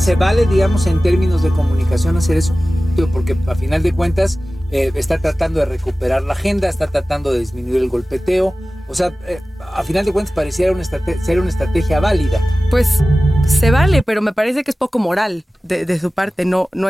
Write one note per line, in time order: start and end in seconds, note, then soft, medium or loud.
0.00 4.34 A1 medium
0.00 4.33 E2 medium
0.00 4.35 A2 medium
0.00 4.35 D3 medium
0.00 1.90 A3 medium
0.00 4.35 A3 medium
0.00 4.34 B3 medium
0.00 4.33 E4 medium
0.00 4.35 A4 medium
4.34 14.01 A1 medium
4.34 14.01 E2 medium
4.34 14.01 A3 medium
4.34 14.01 A4 medium
12.99 14.01 D3 medium